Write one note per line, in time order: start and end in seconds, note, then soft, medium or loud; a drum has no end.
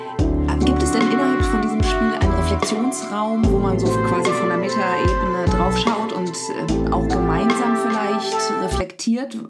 0.00 0.16 A4 medium
0.00 0.16 G5 medium
0.00 0.16 B5 medium
0.00 0.16 C6 medium
0.18 0.87 D2 medium
0.18 0.58 D3 medium
0.18 0.58 F#3 medium
0.18 0.59 C4 medium
0.18 0.59 E4 medium
0.18 3.40 F#4 medium
0.18 3.40 E5 medium
0.18 8.81 C6 medium
0.18 3.40 D6 medium
0.18 kick loud
0.18 closed hi-hat medium
0.61 2.14 D3 medium
0.61 2.15 F#3 medium
0.61 2.15 C4 medium
0.61 2.16 D4 medium
0.61 1.78 F#4 medium
0.61 shaker soft
1.01 cross-stick loud
1.01 closed hi-hat medium
1.40 kick medium
1.40 shaker soft
1.80 2.19 F#4 medium
1.80 kick loud
1.80 closed hi-hat medium
2.22 2.56 E2 loud
2.22 2.59 E4 medium
2.22 kick medium
2.22 closed hi-hat soft
2.22 shaker soft
2.62 cross-stick loud
2.62 closed hi-hat medium
3.01 shaker soft
3.43 4.11 A1 loud
3.43 3.82 C3 medium
3.43 3.82 A3 medium
3.43 3.83 B3 medium
3.43 3.83 G4 loud
3.43 6.64 A4 medium
3.43 6.64 A5 medium
3.43 6.64 B5 medium
3.43 kick loud
3.43 closed hi-hat medium
3.84 5.39 B2 medium
3.84 5.38 C3 medium
3.84 5.38 A3 medium
3.84 5.39 F#4 medium
3.84 4.28 C5 medium
3.84 shaker soft
4.25 4.62 D5 medium
4.25 cross-stick loud
4.25 closed hi-hat medium
4.66 5.43 C5 medium
4.66 shaker soft
5.05 kick medium
5.05 closed hi-hat medium
5.47 5.80 B1 loud
5.47 5.83 A4 medium
5.47 kick medium
5.47 closed hi-hat soft
5.47 shaker soft
5.87 cross-stick loud
5.87 closed hi-hat medium
6.26 shaker soft
6.68 7.36 A1 medium
6.68 7.06 E3 medium
6.68 7.07 A3 medium
6.68 7.07 C4 medium
6.68 8.81 G4 medium
6.68 7.08 G4 medium
6.68 8.81 E5 medium
6.68 8.81 A5 medium
6.68 closed hi-hat medium
7.08 8.62 E3 medium
7.08 8.62 A3 medium
7.08 8.63 C4 medium
7.08 8.27 G4 medium
7.08 8.63 F#5 medium
7.08 shaker soft
7.50 cross-stick loud
7.50 closed hi-hat medium
7.90 cross-stick soft
7.90 shaker soft
8.31 8.67 A4 medium
8.31 closed hi-hat medium
8.71 8.81 B1 medium
8.71 8.81 G4 medium
8.71 closed hi-hat soft
8.71 shaker soft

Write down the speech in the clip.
Gibt es denn innerhalb von diesem Spiel einen Reflexionsraum, wo man so quasi von der Metaebene draufschaut und äh, auch gemeinsam vielleicht reflektiert?